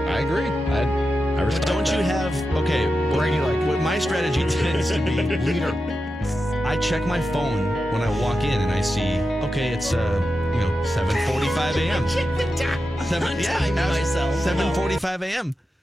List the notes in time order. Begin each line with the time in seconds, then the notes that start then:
Already playing: C#2 C#3 E3 G#3 C#4 D#4 G#4 A#4
0.37 C#4
0.67 C#2 C#3 F#4 G#4
0.98 C#4
1.60 C#4 D#4
2.21 C#4
2.51 D#2 D#3 F#3 A#3 D#4 F#4 A#4
2.83 C#4
3.13 D#4
3.45 C#4 F#4
3.75 D#4
4.06 C#4 G#4
4.36 D#2 D#3 C#4 A#4
4.67 C#4
4.97 D#4
5.29 C#4
5.61 D#4
5.90 C#4 D#4
6.21 G#1 G#2 B2 D#3 G#3 B3 D#4 B4
6.53 B3
6.83 D#4
7.14 B3 A#4
7.45 D#4
7.75 B3
8.06 G#1 G#2 G#4
8.38 B3
8.69 D#4
8.99 B3 D#4
9.30 D#4
9.61 B3
9.84 C#5
9.89 E1 C#3 E3 E4 B4
10.22 C#4
10.53 G#4
10.84 C#4 A#4
11.14 G#4
11.45 C#4 B4
11.75 E1 E3 B4
12.07 C#4
12.37 F#4
12.52 G#4
12.67 C#4
12.98 G#4
13.29 C#4
13.59 C#2 C#3 E3 E4 G#4 B4
13.90 C#4
14.22 E4
14.53 C#4 A#4
14.82 E4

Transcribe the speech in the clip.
I agree. I. I But respect. don't that. you have okay? What, Brady like. what my strategy tends to be Leader, I check my phone when I walk in and I see, okay, it's uh, you know, seven forty-five a.m. Seven, timing myself. Seven forty-five a.m.